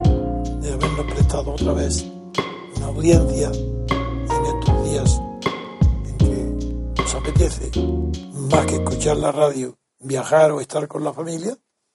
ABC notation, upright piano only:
X:1
M:4/4
L:1/8
Q:"Swing 16ths" 1/4=78
K:Bbm
V:1 name="Upright piano"
[Ff]6- [Ff] z | z2 [Dd] [Bb] [Aa]4- | [Aa]6 z2 |]
V:2 name="Upright piano"
[=D,A,C]4 [F,G,_D]3 z | [D,A,C] z3 [G,B,C]4 | [A,C=D]3 z [G,_DF]2 [B,CE]2 |]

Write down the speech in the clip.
de habernos prestado otra vez una audiencia en estos días en que os apetece, más que escuchar la radio, viajar o estar con la familia.